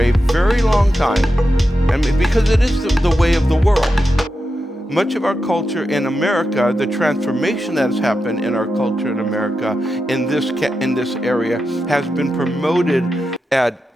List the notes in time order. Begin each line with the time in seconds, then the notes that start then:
Already playing: F1 C4 F4 A#4
0.15 kick
0.29 closed hi-hat, low woodblock
0.51 cross-stick
0.58 closed hi-hat
0.73 closed hi-hat, low woodblock
0.80 D#4, kick
0.94 closed hi-hat
1.16 F1, closed hi-hat
1.24 cross-stick
1.38 low woodblock
1.59 kick, closed hi-hat
1.89 kick, low woodblock
2.03 closed hi-hat
2.24 cross-stick
2.32 closed hi-hat
2.46 closed hi-hat
2.54 kick
2.68 closed hi-hat
2.89 F1, closed hi-hat
2.97 cross-stick
3.11 kick, closed hi-hat, low woodblock
3.19 kick
3.33 closed hi-hat
3.41 C2
3.62 F1, kick
3.76 closed hi-hat, low woodblock
3.84 clap
3.98 cross-stick
4.05 closed hi-hat
4.19 clap, closed hi-hat, low woodblock
4.28 G#3 C4 D#4 F4 C5
4.63 closed hi-hat
5.07 closed hi-hat
5.50 closed hi-hat
5.80 closed hi-hat
5.94 closed hi-hat
6.16 closed hi-hat
6.37 closed hi-hat
6.81 closed hi-hat
7.25 closed hi-hat
7.54 closed hi-hat
7.68 closed hi-hat
8.12 closed hi-hat
8.55 closed hi-hat
8.98 closed hi-hat
9.28 closed hi-hat
9.42 closed hi-hat
9.64 closed hi-hat
9.85 closed hi-hat
10.29 closed hi-hat
10.72 closed hi-hat
11.02 closed hi-hat
11.16 closed hi-hat
11.24 F3 A#4
11.59 closed hi-hat
12.03 closed hi-hat
12.46 closed hi-hat
12.76 closed hi-hat
12.90 closed hi-hat
13.12 closed hi-hat
13.33 closed hi-hat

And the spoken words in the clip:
a very long time, and because it is the, the way of the world. Much of our culture in America, the transformation that has happened in our culture in America in this, in this area has been promoted at,